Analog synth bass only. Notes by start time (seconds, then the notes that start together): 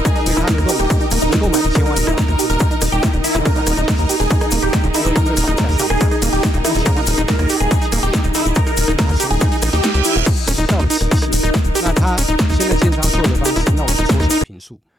0.26 D#1
0.37 D#1
0.58 D#2
0.79 D#1
1.11 D#1
1.22 D#1
1.43 D#1
1.65 D#1
1.96 D#1
2.07 D#1
2.28 D#2
2.50 D#1
2.82 D#1
2.92 D#1
3.13 D#1
3.35 D#1
3.67 D#1
3.77 D#1
3.99 D#2
4.20 D#1
4.52 D#1
4.62 D#1
4.84 D#1
5.05 D#1
5.37 D#1
5.48 D#1
5.69 D#2
5.90 D#1
6.22 D#1
6.33 D#1
6.54 D#1
6.75 D#1
7.07 D#1
7.18 D#1
7.39 D#2
7.60 D#1
7.92 D#1
8.03 D#1
8.24 D#1
8.45 D#1
8.77 D#1
8.88 D#1
9.09 D#2
9.31 D#1
9.62 A#1
9.73 D#2
9.94 C#2
10.16 D#1
10.48 D#1
10.58 D#1
10.79 D#2
11.01 D#1
11.33 D#1
11.43 D#1
11.65 D#1
11.86 D#1
12.18 D#1
12.28 D#1
12.50 D#2
12.71 D#1
13.03 D#1
13.14 D#1
13.35 D#1
13.56 D#1
13.88 D#1
13.99 D#1
14.20 D#2